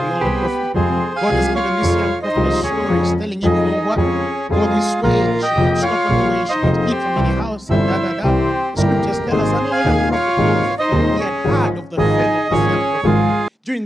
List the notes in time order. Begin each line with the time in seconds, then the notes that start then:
Already playing: C3 F4 G#4 C5
0.21 C2 C3 B3 G4 B4
0.74 F2 C3 F3 G#3 C4 F4 G#4 C5
1.16 G#4 F5 G#5
1.29 C2 C3 F3 G#3 F4
1.55 F4 C#5 F5
1.83 F2 C3 F3 G#3 F4
2.23 D#4 C5 D#5
2.36 C2 C3 F3 G#3 F4
2.63 D#2 C#4 G#4 C#5
2.70 D2
2.76 D#2
2.83 E2
2.89 F2 C#3 F3 G#3 F4
3.43 F2 C#3 F3 G#3 D#4 F4 G#4 D#5
3.96 F2 C#3 F3 G#3 C#4 F4 G#4 C#5
4.50 F2 C#3 F3 G#3 F4 G#4
5.03 A#1 A#2 C#3 F3 A#3 F4 A#4
5.42 G4 D#5 G5
5.57 F1 F2 C#3 F3 A#3 F4
5.82 F4 C#5 F5
6.10 A#1 A#2 C#3 F3 A#3 F4
6.49 D#4 C5 D#5
6.63 F1 F2 C#3 F3 A#3 F4
6.89 C4 G4 C5
7.16 C2 C3 E3 G3 E4
7.68 G1 G2 C3 E3 G3 E4 C5 E5
8.23 C2 C3 E3 G3 C4 E4 G4 C5
8.77 G1 G2 C3 E3 G3 A#3 E4 G4 A#4
9.04 F#1
9.12 F1
9.19 F#1
9.25 G1
9.30 G#1 G#2 C3 G#3 A#3 C4 D#4 G#4 C5
9.70 G#4 F5 G#5
9.84 D#1 D#2 C3 G#3 A#3 D#4
10.10 F4 C#5 F5
10.37 G#1 G#2 C3 G#3 A#3 D#4
10.77 D#4 C5 D#5
10.91 D#1 D#2 C3 G#3 A#3 D#4
11.18 C#4 G#4 C#5
11.44 G#1 G#2 C#3 F3 G#3 F4
11.97 G#1 G#2 C#3 F3 G#3 D#4 F4 G#4 D#5
12.51 G#1 G#2 C#3 F3 G#3 C#4 F4 G#4 C#5
13.04 G#1 G#2 C#3 F3 G#3 F4 G#4